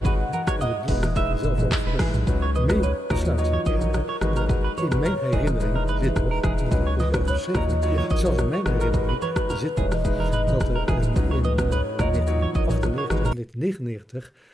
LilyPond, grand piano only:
\new Staff \with { instrumentName = "Grand piano" } { \time 4/4 \key ees \phrygian \tempo 4 = 108 <aes ees' ges' ces''>16 r8 <aes ees' ges' ces''>16 r8 <gis dis' e' b'>16 r16 <gis dis' e' b'>8. <gis dis' e' b'>8. <gis dis' e' b'>8 | <ges des' ees' ces''>16 r8 <ges des' ees' ces''>16 r8 <ges ees' f' des''>16 r16 <ges ees' f' des''>8. <ges ees' f' des''>16 r8 <aes ees' ges' ces''>8 | <aes ees' ges' ces''>16 r8 <aes ees' ges' ces''>16 r8 <gis dis' e' b'>16 r16 <gis dis' e' b'>8. <gis dis' e' b'>8. <gis dis' e' b'>8 | <ges des' ees' ces''>16 r8 <ges des' ees' ces''>16 r8 <ges ees' f' des''>16 r16 <ges ees' f' des''>8. <ges ees' f' des''>16 r8 <aes ees' ges' ces''>8 |
<aes ees' ges' ces''>16 r8 <aes ees' ges' ces''>16 r8 <gis dis' e' b'>16 r16 <gis dis' e' b'>8. <gis dis' e' b'>8. <gis dis' e' b'>8 | <ges des' ees' ces''>16 r8 <ges des' ees' ces''>16 r8 <ges ees' f' des''>16 r16 <ges ees' f' des''>8. <ges ees' f' des''>16 r8 <aes ees' ges' ces''>8 | }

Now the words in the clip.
Hè? En de blinden moeten er zelf over kunnen mee besluiten. Ja, Hè? Nou, in mijn herinnering zit nog, en dat heb ik ook ergens beschreven, ja, zelfs in mijn herinnering zit nog dat er in eh, 1998 of 1999